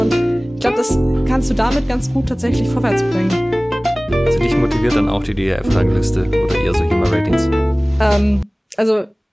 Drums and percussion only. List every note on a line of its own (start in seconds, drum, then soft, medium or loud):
0.11 snare soft
0.11 hi-hat pedal soft
0.92 brush sweep soft
1.70 snare soft
1.70 hi-hat pedal soft
2.50 brush sweep soft
3.30 snare soft
3.30 hi-hat pedal soft
3.84 snare soft
4.10 brush sweep soft
4.90 snare soft
4.90 hi-hat pedal soft
5.70 brush sweep soft
5.70 snare soft
6.50 snare soft
6.50 hi-hat pedal soft
7.04 snare soft
7.31 brush sweep soft
8.11 snare soft
8.11 hi-hat pedal soft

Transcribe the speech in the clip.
Und ich glaube, das kannst du damit ganz gut tatsächlich vorwärts bringen. Also dich motiviert dann auch die DRF-Rangliste oder eher so HEMA-Ratings? Ähm, also